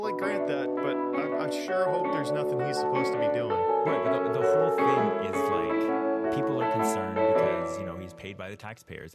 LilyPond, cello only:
\new Staff \with { instrumentName = "Cello" } { \time 5/4 \key b \dorian \tempo 4 = 164 r8 cis'8 r2 cis'8 r4. | r8 cis'8 r2 cis'8 r4. | r8 cis'8 r2 cis'8 gis8 r8 cis'8 | r8 e'8 r2 e'8 a8 r8 e'8 |
e8 r1 r8 | }